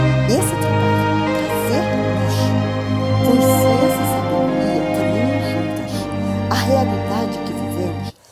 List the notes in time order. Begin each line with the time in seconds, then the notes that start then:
Already playing: C2 C3 G3 D#4 G4 C5 D#5 G5 C6
0.37 G#1 G#2 G#3 C4 D#4 A#4 D#5 G#5 A#5
0.82 G#3
1.27 C5 C6
1.50 A#4 A#5
1.72 C4 G#4 G#5
2.18 G#5 A#5
2.61 G#4 C6
3.08 G#2 F3 C4 C5 F5
3.55 G#3 D#4
4.01 D4 C5
4.47 C4 D#4 G#4 D#5 F5 G#5
4.96 D#5 F5
5.44 G#4 F5
5.92 G1 G2 D3 A#3 D4 D5 G5 A#5
6.41 A#3
6.89 A#4
7.38 D4
7.86 D5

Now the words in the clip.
esse trabalho, trazer luz. Consciência e sabedoria caminham juntas. A realidade que vivemos